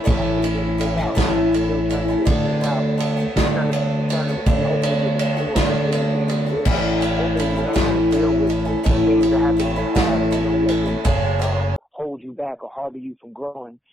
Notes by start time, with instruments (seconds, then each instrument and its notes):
0.04 fingered electric bass A1, twelve-string acoustic guitar A2 E3 A3 C#4 E4, kick, ride
0.42 twelve-string acoustic guitar E3 A3 C#4 E4, ride
0.78 twelve-string acoustic guitar E3 A3 C#4 E4, ride
0.98 twelve-string acoustic guitar A3 C#4 E4
1.15 fingered electric bass A1, twelve-string acoustic guitar A2 E3 A3 C#4 E4, kick, snare, ride
1.53 twelve-string acoustic guitar E3 A3 C#4 E4, ride
1.90 twelve-string acoustic guitar E3 A3 C#4 E4, ride
2.08 twelve-string acoustic guitar A3 C#4 E4
2.25 fingered electric bass D2, twelve-string acoustic guitar D3 A3 B3 F#4, kick, ride
2.61 twelve-string acoustic guitar D3 A3 B3 F#4, ride
2.98 twelve-string acoustic guitar D3 A3 B3 F#4, ride
3.17 twelve-string acoustic guitar A3 B3 F#4
3.36 fingered electric bass D2, twelve-string acoustic guitar D3 A3 B3 F#4, kick, snare, ride
3.72 twelve-string acoustic guitar D3 A3 B3 F#4, ride
4.09 twelve-string acoustic guitar D3 A3 B3 F#4, ride
4.28 twelve-string acoustic guitar A3 B3 F#4
4.46 fingered electric bass D2, twelve-string acoustic guitar D3 A3 B3 F#4, kick, ride
4.82 twelve-string acoustic guitar D3 A3 B3 F#4, ride
5.19 twelve-string acoustic guitar D3 A3 B3 F#4, ride
5.37 twelve-string acoustic guitar A3 B3 F#4
5.55 fingered electric bass D2, twelve-string acoustic guitar D3 A3 B3 F#4, kick, snare, ride
5.92 twelve-string acoustic guitar D3 A3 B3 F#4, ride
6.28 twelve-string acoustic guitar D3 A3 B3 F#4, ride
6.46 twelve-string acoustic guitar A3 B3 F#4
6.65 fingered electric bass A1, twelve-string acoustic guitar A2 E3 A3 C#4 E4, kick, crash
7.01 twelve-string acoustic guitar E3 A3 C#4 E4, ride
7.37 twelve-string acoustic guitar E3 A3 C#4 E4, ride
7.56 twelve-string acoustic guitar A3 C#4 E4
7.73 fingered electric bass A1, twelve-string acoustic guitar A2 E3 A3 C#4 E4, kick, snare, ride
8.11 twelve-string acoustic guitar E3 A3 C#4 E4, ride
8.47 twelve-string acoustic guitar E3 A3 C#4 E4, ride
8.65 twelve-string acoustic guitar A3 C#4 E4
8.83 fingered electric bass A1, twelve-string acoustic guitar A2 E3 A3 C#4 E4, kick, ride
9.21 twelve-string acoustic guitar E3 A3 C#4 E4, ride
9.57 twelve-string acoustic guitar E3 A3 C#4 E4, ride
9.76 twelve-string acoustic guitar A3 C#4 E4
9.95 fingered electric bass A1, twelve-string acoustic guitar A2 E3 A3 C#4 E4, kick, snare, ride
10.31 twelve-string acoustic guitar E3 A3 C#4 E4, ride
10.69 twelve-string acoustic guitar E3 A3 C#4 E4, ride
10.86 twelve-string acoustic guitar A3 C#4 E4
11.04 fingered electric bass F#1, twelve-string acoustic guitar F#2 C#3 F#3 A3 C#4 G#4, kick, ride
11.39 twelve-string acoustic guitar F#3 A3 C#4 G#4, ride